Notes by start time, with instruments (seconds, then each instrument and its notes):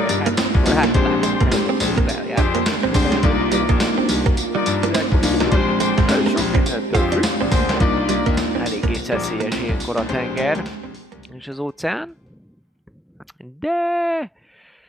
Already playing: fm electric piano A#3 D4 D#4 F4, horn section D#4 F4 A#4
0.00 horn section D5
0.09 grand piano G2, muted clean electric guitar stroke, closed hi-hat, tambourine
0.26 clean electric guitar A#3, closed hi-hat
0.37 clean electric guitar C4, snare, closed hi-hat, tambourine
0.55 grand piano C2, kick
0.66 grand piano C2, fm electric piano A#3 D4 D#4 F4, muted clean electric guitar stroke, open hi-hat, tambourine
0.83 grand piano B1, clean electric guitar A#3, snare, closed hi-hat
0.94 grand piano A#1, fm electric piano G#3 C4 D4 G4, horn section D4 G4 G#4 C5, kick, closed hi-hat
1.12 muted clean electric guitar stroke
1.23 clean electric guitar G#3, horn section D4 G4 G#4 C5, closed hi-hat, tambourine
1.40 grand piano G#1, clean electric guitar A#3, kick, closed hi-hat
1.52 fm electric piano G#3 C4 D4 G4, snare, closed hi-hat, tambourine
1.69 clean electric guitar C4
1.80 grand piano A#1, muted clean electric guitar stroke, open hi-hat, tambourine
1.97 clean electric guitar A#3, kick, closed hi-hat
2.09 muted clean electric guitar stroke, closed hi-hat, tambourine
2.37 grand piano F2, horn section D4 G4 G#4 C5, clean electric guitar D4, kick, closed hi-hat, tambourine
2.55 clean electric guitar A#3, closed hi-hat
2.66 muted clean electric guitar stroke, snare, closed hi-hat, tambourine
2.83 grand piano A#1, clean electric guitar C4
2.94 grand piano D2, fm electric piano G#3 C4 D4 G4, horn section D4 G4 G#4 C5, clean electric guitar D4, kick, open hi-hat, tambourine
3.12 grand piano C#2, snare, closed hi-hat
3.23 grand piano C2, fm electric piano A#3 D4 D#4 F4, horn section D#4 F4 A#4 D5, kick, closed hi-hat
3.41 muted clean electric guitar stroke
3.52 clean electric guitar G3, horn section D#4 F4 A#4 D5, closed hi-hat, tambourine
3.69 grand piano A#1, clean electric guitar A#3, kick, closed hi-hat
3.80 fm electric piano A#3 D4 D#4 F4, snare, closed hi-hat, tambourine
3.98 clean electric guitar C4
4.09 grand piano C2, muted clean electric guitar stroke, open hi-hat, tambourine
4.26 clean electric guitar A#3, kick, closed hi-hat
4.37 closed hi-hat, tambourine
4.55 clean electric guitar G3, horn section D#4 F4 A#4 D5
4.66 grand piano G2, muted clean electric guitar stroke, closed hi-hat, tambourine
4.83 clean electric guitar A#3, closed hi-hat
4.94 clean electric guitar C4, snare, closed hi-hat, tambourine
5.12 grand piano C2, kick
5.23 grand piano C2, fm electric piano A#3 D4 D#4 F4, muted clean electric guitar stroke, open hi-hat, tambourine
5.40 grand piano B1, clean electric guitar A#3, snare, closed hi-hat
5.52 grand piano A#1, fm electric piano G#3 C4 D4 G4, horn section D4 G4 G#4 C5, kick, closed hi-hat
5.69 muted clean electric guitar stroke
5.80 clean electric guitar G#3, horn section D4 G4 G#4 C5, closed hi-hat, tambourine
5.98 grand piano G#1, clean electric guitar G#3, kick, snare, closed hi-hat
6.09 fm electric piano G#3 C4 D4 G4, snare, closed hi-hat, tambourine
6.26 clean electric guitar A#3
6.37 grand piano A#1, muted clean electric guitar stroke, open hi-hat, tambourine
6.54 clean electric guitar C4, kick, closed hi-hat
6.66 muted clean electric guitar stroke, closed hi-hat, tambourine
6.94 grand piano F2, horn section D4 G4 G#4 C5, clean electric guitar F4, kick, closed hi-hat, tambourine
7.12 clean electric guitar D4, closed hi-hat
7.23 fm electric piano F5, muted clean electric guitar stroke, snare, closed hi-hat, tambourine
7.41 grand piano A#1, clean electric guitar C4, fm electric piano D5
7.51 grand piano D2, clean electric guitar A#3, horn section D4 G4 G#4 C5, fm electric piano C5, kick, open hi-hat, tambourine
7.69 grand piano C#2, fm electric piano A#4, snare, closed hi-hat
7.80 grand piano C2, fm electric piano A#3 D4 D#4 F4, horn section D#4 F4 A#4 D5, kick, closed hi-hat
7.98 muted clean electric guitar stroke
8.09 clean electric guitar G3, fm electric piano A#3 D4 D#4 F4, horn section D#4 F4 A#4 D5, closed hi-hat, tambourine
8.26 grand piano D#2, clean electric guitar A#3, fm electric piano A#3 D4 D#4 F4, kick, closed hi-hat
8.37 grand piano A#1, snare, closed hi-hat, tambourine
8.55 grand piano A#1, clean electric guitar C4
8.66 muted clean electric guitar stroke, open hi-hat, tambourine
8.83 grand piano C2, clean electric guitar A#3, kick, closed hi-hat
8.94 grand piano A#1, closed hi-hat, tambourine
9.12 grand piano A#1, clean electric guitar G3, horn section D#4 F4 A#4 D5
9.23 muted clean electric guitar stroke, closed hi-hat, tambourine
9.40 clean electric guitar A#3, closed hi-hat
9.52 grand piano C2, clean electric guitar C4, snare, closed hi-hat, tambourine
9.69 grand piano C2, kick
9.80 muted clean electric guitar stroke, open hi-hat, tambourine
9.98 grand piano B1, clean electric guitar A#3, snare, closed hi-hat
10.09 grand piano A#1, fm electric piano G#3 C4 D4 G4, horn section D4 G4 G#4 C5, closed hi-hat
10.26 muted clean electric guitar stroke
10.37 clean electric guitar G#3, fm electric piano G#3 C4 D4 G4, horn section D4 G4 G#4 C5, closed hi-hat
10.55 grand piano D2, fm electric piano G#3 C4 D4 G4, clean electric guitar A#3, closed hi-hat
10.66 grand piano A#1, snare, closed hi-hat
10.83 grand piano A#1, clean electric guitar C4
10.95 muted clean electric guitar stroke, open hi-hat
11.12 grand piano C2, clean electric guitar A#3, closed hi-hat
11.23 grand piano A#1, muted clean electric guitar stroke, closed hi-hat
11.40 grand piano A#1
11.51 horn section D4 G4 G#4 C5, clean electric guitar D4, closed hi-hat
11.69 clean electric guitar A#3, closed hi-hat
11.80 grand piano C2, fm electric piano G4, muted clean electric guitar stroke, snare, closed hi-hat
11.98 grand piano C2, clean electric guitar C4, fm electric piano G#4
12.09 horn section D4 G4 G#4 C5, clean electric guitar D4, fm electric piano A#4, open hi-hat
12.26 grand piano B1, fm electric piano C5, snare, closed hi-hat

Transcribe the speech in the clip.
hát, hát láthatja, hogy nem vagyunk rá jártasak kifejezetten a világpontjaiban. Sok mindentől függ. Hát, Eléggé szeszélyes ilyenkor a tenger és az óceán. De